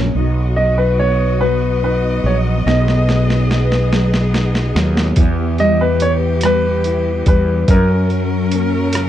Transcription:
Already playing: A#1 F#2 F#3 A#3 C#4 A#4
0.15 B1 B3 D#4 F#4 D#5
0.56 F#3 D#5
0.78 B4
0.99 B3 C#5
1.41 F#3 B4
1.83 D#4 B4
2.24 A#1 F#3 C#5
2.66 B1 B2 D#4 G#4 D#5, snare
2.88 snare
3.09 F#3, snare
3.30 snare
3.51 B3, snare
3.72 snare
3.92 F#3, snare
4.14 snare
4.33 D#4, snare
4.55 snare
4.75 D#2 F#3, snare
4.97 snare
5.16 E2 E3 E4 G4, kick, closed hi-hat
5.58 G3 D#5, closed hi-hat
5.81 B4
6.00 B3 C#5, closed hi-hat
6.41 G3, cross-stick, closed hi-hat
6.45 B4
6.84 E4, closed hi-hat
7.26 E2 G3 B4, kick, closed hi-hat
7.68 F#2 F#3 C#4 A#4, kick, closed hi-hat
8.10 F#3, closed hi-hat
8.51 A#3, closed hi-hat
8.93 C#3, cross-stick, closed hi-hat

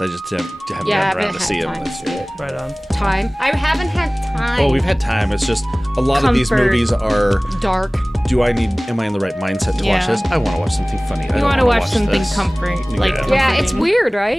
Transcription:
Already playing: D#6
0.07 closed hi-hat
0.18 closed hi-hat
0.28 closed hi-hat
0.39 D#6, finger snap, snare, closed hi-hat
0.49 closed hi-hat
0.60 C#6, closed hi-hat
0.70 closed hi-hat
0.81 closed hi-hat
0.91 closed hi-hat
1.02 closed hi-hat
1.12 closed hi-hat
1.22 D#6, closed hi-hat
1.33 closed hi-hat
1.44 G#5, closed hi-hat
1.54 closed hi-hat
1.64 G5
1.75 closed hi-hat
1.85 finger snap, snare, closed hi-hat, open hi-hat
1.92 closed hi-hat
1.99 closed hi-hat
2.06 G5, finger snap, snare, closed hi-hat
2.17 closed hi-hat
2.27 A#5, closed hi-hat
2.38 closed hi-hat
2.48 D#5, closed hi-hat
2.59 closed hi-hat
2.69 closed hi-hat
2.76 closed hi-hat
2.83 closed hi-hat
2.90 G#1 G#5, kick, closed hi-hat
2.97 closed hi-hat
3.04 closed hi-hat
3.11 G5, closed hi-hat
3.22 closed hi-hat
3.32 G#5
3.43 closed hi-hat
3.53 G#1, kick, closed hi-hat
3.64 closed hi-hat
3.74 G#5, finger snap, snare, closed hi-hat
3.85 G#2, closed hi-hat
3.95 G#1 G5, kick, closed hi-hat
4.06 closed hi-hat
4.17 closed hi-hat
4.27 closed hi-hat
4.38 closed hi-hat
4.48 closed hi-hat
4.58 G#1 G#5, kick, closed hi-hat
4.69 closed hi-hat
4.79 G#1 A#5, kick, closed hi-hat
4.90 G#1, kick, closed hi-hat
5.00 G#5
5.11 G#2, closed hi-hat
5.21 G#1, kick, closed hi-hat, open hi-hat
5.32 closed hi-hat
5.42 G#5, finger snap, snare, closed hi-hat
5.53 closed hi-hat
5.63 B5, closed hi-hat
5.73 G#1, kick, closed hi-hat
5.84 C#6, closed hi-hat
5.95 closed hi-hat
6.05 closed hi-hat
6.15 closed hi-hat
6.26 D#1 D#6, kick, closed hi-hat
6.37 closed hi-hat
6.47 C#6, closed hi-hat
6.57 closed hi-hat
6.68 D#2 D#6
6.79 closed hi-hat
6.89 D#1, kick, closed hi-hat
6.99 closed hi-hat
7.10 D#6, finger snap, snare, closed hi-hat
7.20 closed hi-hat
7.31 D#1 C#6, kick, closed hi-hat
7.42 closed hi-hat
7.52 closed hi-hat
7.63 closed hi-hat
7.73 closed hi-hat
7.83 closed hi-hat
7.94 D#1 D#6, kick, closed hi-hat
8.05 closed hi-hat
8.15 D#1 G#5, kick, closed hi-hat
8.25 C#1, kick, closed hi-hat
8.36 G5
8.46 closed hi-hat
8.57 D#2, finger snap, kick, snare, closed hi-hat, open hi-hat
8.64 closed hi-hat
8.71 closed hi-hat
8.78 G5, finger snap, snare, closed hi-hat
8.88 closed hi-hat
8.99 A#5, closed hi-hat
9.10 closed hi-hat
9.20 D#5, closed hi-hat
9.30 closed hi-hat
9.41 closed hi-hat
9.48 closed hi-hat
9.55 closed hi-hat
9.62 G#1 D#3 B3 G#4 D#5 G#5, kick, closed hi-hat, crash
9.69 closed hi-hat
9.73 closed hi-hat
9.76 closed hi-hat
9.83 G5, closed hi-hat
9.93 closed hi-hat
10.04 G#5, closed hi-hat
10.14 closed hi-hat
10.25 G#1, finger snap, kick, snare
10.35 closed hi-hat
10.46 G#5, finger snap, snare, closed hi-hat
10.56 G#2, closed hi-hat
10.67 G#1 G5, kick, closed hi-hat
10.77 closed hi-hat
10.88 closed hi-hat
10.98 closed hi-hat
11.09 closed hi-hat
11.16 closed hi-hat
11.23 closed hi-hat
11.29 G#1 G#5, kick, closed hi-hat
11.41 closed hi-hat
11.50 G#1 A#5, kick, closed hi-hat
11.61 G#1, kick, closed hi-hat
11.72 G#5, closed hi-hat
11.82 G#2, closed hi-hat
11.92 G#1, finger snap, kick, snare, open hi-hat
12.03 closed hi-hat
12.13 G#5, finger snap, snare, closed hi-hat
12.24 closed hi-hat
12.34 B5, closed hi-hat
12.45 G#1, kick, closed hi-hat
12.55 C#6, closed hi-hat
12.66 closed hi-hat
12.76 closed hi-hat
12.83 closed hi-hat
12.90 closed hi-hat
12.97 D#1 A#3 G4 D#6, kick, closed hi-hat
13.08 closed hi-hat
13.18 C#6, closed hi-hat
13.29 closed hi-hat
13.39 D#2 D#6, closed hi-hat
13.50 closed hi-hat
13.60 D#1, finger snap, kick, snare
13.71 closed hi-hat

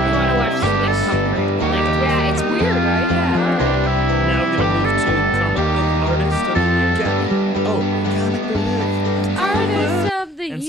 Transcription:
Already playing: C2 C3 G3 C4 D4 E4 G4 C5 D5 G5
0.01 G3 C4 D4 G4
0.13 C3 E3 G3 C4 D4 G4
0.37 G3 C4 D4 G4
0.51 G3 C4 D4 G4
0.61 G1 G2 D3 G3 A3 B3 D4 G4 A4 B4 A5
0.75 A3 B3 D4 G4
0.87 B3 D4 G4 A4
0.99 A3 B3 D4 G4
1.11 G1 G2 D3 A3 B3 D4 G4
1.24 A3 B3 D4 G4
1.35 G2 A3 B3 D4 G4
1.60 D#2 D#3 G3 A#3 D#4 G4 A#4 D#5 A#5
1.85 G3 A#3 D#4 G4
1.98 A#3 D#4 G4
2.09 D#3 G3 A#3 D#4 G4
2.34 G3 A#3 D#4 G4
2.38 D#4
2.47 A#3 D#4 G4
2.59 F2 F3 A3 C4 F4 G4 A4 C5 F5 A5
2.64 F4 A4
2.71 C4 F4 G4
2.84 C4 F4 G4 A4
2.95 C4 F4 G4
3.09 F2 F3 A3 C4 F4 G4
3.22 C4 F4 G4
3.34 F3 A3 C4 D4 F4 G4
3.59 C2 C3 E3 G3 C4 D4 E4 G4 C5 D5 G5
3.84 G3 C4 D4 E4 G4
3.96 G3 C4 D4 G4
4.09 C3 E3 G3 C4 D4 G4
4.32 G3 C4 D4 G4
4.45 G3 C4 D4 G4
4.57 G1 G2 D3 G3 A3 B3 D4 G4 A4 B4 A5
4.69 A3 B3 D4 G4
4.83 B3 D4 G4 A4
4.94 A3 B3 D4 G4
5.06 G1 G2 D3 A3 B3 D4 G4
5.32 G1 A3 B3 D4 G4
5.56 D#2 D#3 G3 A#3 D#4 G4 A#4 D#5 A#5
5.81 G3 A#3 D#4 G4
5.94 A#3 D#4 G4
6.06 D#3 G3 A#3 D#4 G4
6.30 G3 A#3 D#4 G4
6.42 A#3 D#4 G4
6.55 F2 F3 A3 C4 F4 G4 A4 C5 F5 A5
6.59 A4
6.67 C4 F4 G4
6.80 C4 F4 G4 A4
6.91 C4 G4
7.04 G2 D3 G3 A3 B3 D4 G4 A4 B4 D5
7.18 A3 B3 D4 G4
7.30 G3 A3 B3 D4 G4
7.54 G2 D3 G3 A3 B3 D4 G4 A4
7.80 A3 B3 D4 G4
7.92 B3 G4 A4
8.04 G2 D3 G3 A3 B3 D4 G4
8.30 A3 B3 D4 G4
8.42 A3 B3 D4 G4
8.55 G2 A4
8.66 A3 B3 D4 G4
8.79 A3 B3 D4 G4 A4
9.05 G2 D3 G3 A3 B3 D4 G4
9.17 A3 B3 D4 G4
9.30 B3
9.42 A3 B3 D4 G4
9.54 G2 D3 G3 A3 B3 D4 G4 A4
9.79 A3 B3 D4 G4
9.92 B3 G4 A4
10.05 G2 D3 G3 A3 B3

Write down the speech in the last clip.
I You don't want to wanna watch something this. comfort, like Yeah. Yeah, it's weird, right? Yeah, all right. Now gonna move to comic book artist of the year. Yeah. Oh. Oh. Your comic book. Artist of the And year.